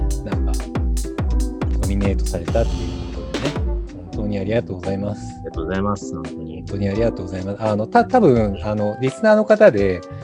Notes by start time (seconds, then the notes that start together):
0.11 open hi-hat
0.32 kick
0.54 open hi-hat
0.75 kick
0.97 open hi-hat
1.18 kick
1.40 open hi-hat
1.62 kick
1.83 kick, open hi-hat
2.05 kick
2.26 open hi-hat
2.48 kick, crash, impact
3.34 snare
3.45 snare
3.56 kick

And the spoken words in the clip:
なんか、ノミネートされたっていうことでね、本当にありがとうございます。ありがとうございます、本当にありがとうございます。あの、た、多分あの、リスナーの方で、